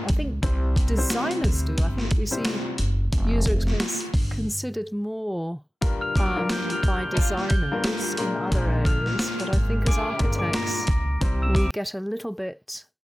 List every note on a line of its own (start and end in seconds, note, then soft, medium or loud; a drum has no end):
0.09 0.39 C#2 medium
0.09 kick medium
0.09 closed hi-hat medium
0.42 1.02 C2 loud
0.42 0.92 C3 loud
0.42 0.92 G3 medium
0.42 0.92 E4 medium
0.42 0.93 C5 loud
0.42 kick loud
0.42 closed hi-hat medium
0.76 kick loud
0.76 closed hi-hat medium
0.97 2.04 C3 medium
0.97 2.04 G3 medium
0.97 2.04 E4 medium
0.97 2.05 C5 loud
1.10 cross-stick medium
1.10 snare loud
1.10 closed hi-hat medium
1.31 closed hi-hat medium
1.44 1.74 D2 medium
1.44 kick medium
1.44 closed hi-hat medium
1.78 2.07 G1 loud
1.78 kick medium
1.78 closed hi-hat medium
1.98 snare soft
2.11 kick medium
2.11 closed hi-hat medium
2.31 2.75 C3 medium
2.31 2.75 G3 medium
2.31 2.75 E4 medium
2.31 2.76 C5 loud
2.45 cross-stick medium
2.45 snare loud
2.45 closed hi-hat medium
2.78 3.08 F#1 medium
2.78 closed hi-hat medium
3.12 3.72 F1 loud
3.12 kick loud
3.12 closed hi-hat medium
3.46 kick loud
3.46 closed hi-hat medium
3.67 snare soft
3.80 cross-stick medium
3.80 snare loud
3.80 closed hi-hat medium
4.00 closed hi-hat medium
4.14 4.43 G1 medium
4.14 kick medium
4.14 open hi-hat medium
5.81 6.31 G2 loud
5.81 6.31 G3 medium
5.81 6.32 F4 medium
5.81 6.32 A#4 loud
5.81 kick loud
5.81 closed hi-hat medium
6.01 6.14 F6 medium
6.01 6.14 F7 medium
6.16 6.34 A#3 medium
6.16 6.34 D4 medium
6.16 6.34 F4 medium
6.16 6.47 D6 medium
6.16 6.47 D7 medium
6.16 kick loud
6.16 closed hi-hat medium
6.36 7.43 G2 loud
6.36 7.43 G3 medium
6.36 7.43 F4 medium
6.36 7.44 A#4 loud
6.49 6.70 G6 medium
6.49 6.70 G7 medium
6.49 cross-stick medium
6.49 snare loud
6.49 closed hi-hat medium
6.70 6.83 F6 medium
6.70 6.84 F7 medium
6.70 closed hi-hat medium
6.83 7.46 G6 medium
6.83 7.47 G7 medium
6.83 kick medium
6.83 closed hi-hat medium
7.15 7.44 A#3 medium
7.15 7.44 D4 medium
7.15 7.44 F4 loud
7.15 kick medium
7.15 closed hi-hat medium
7.37 snare soft
7.49 7.80 G6 medium
7.49 7.81 G7 medium
7.49 kick medium
7.49 closed hi-hat medium
7.72 8.15 G2 loud
7.72 8.15 G3 medium
7.72 8.16 F4 medium
7.72 8.16 A#4 loud
7.84 cross-stick medium
7.84 snare loud
7.84 closed hi-hat medium
8.17 8.50 A#2 loud
8.17 8.50 G#3 medium
8.17 8.50 D4 medium
8.17 8.50 A#4 loud
8.17 closed hi-hat medium
8.51 9.11 A#1 loud
8.51 10.10 A#2 loud
8.51 10.10 G#3 loud
8.51 10.10 D4 medium
8.51 10.10 A#4 medium
8.51 kick loud
8.51 closed hi-hat medium
8.85 9.03 A#3 medium
8.85 9.03 D4 medium
8.85 9.03 F4 medium
8.85 9.37 F6 medium
8.85 9.37 F7 medium
8.85 kick loud
8.85 closed hi-hat medium
9.06 snare soft
9.19 cross-stick medium
9.19 snare loud
9.19 closed hi-hat medium
9.40 closed hi-hat medium
9.53 9.83 G#1 medium
9.53 kick loud
9.53 closed hi-hat medium
9.86 10.32 D4 loud
9.86 10.32 F4 loud
9.86 10.32 G#4 loud
9.86 10.38 D6 medium
9.86 10.39 D7 medium
9.86 kick medium
9.86 closed hi-hat medium
10.19 10.50 G1 loud
10.19 10.83 A#2 loud
10.19 10.83 G#3 medium
10.19 10.83 D4 medium
10.19 10.83 A#4 loud
10.19 kick medium
10.19 closed hi-hat medium
10.39 10.52 D6 medium
10.39 10.52 D7 medium
10.53 10.85 A#5 medium
10.53 10.85 A#6 medium
10.53 cross-stick medium
10.53 snare loud
10.53 closed hi-hat medium
10.87 11.18 C#2 medium
10.87 kick medium
10.87 closed hi-hat medium
11.21 11.71 C2 loud
11.21 11.70 C3 loud
11.21 11.71 G3 medium
11.21 11.71 E4 medium
11.21 11.71 C5 loud
11.21 kick loud
11.21 closed hi-hat medium
11.42 11.54 E6 medium
11.42 11.54 E7 medium
11.54 11.71 C4 medium
11.54 11.71 E4 medium
11.54 11.71 G4 medium
11.54 11.71 D6 medium
11.54 11.71 D7 medium
11.54 kick loud
11.54 closed hi-hat medium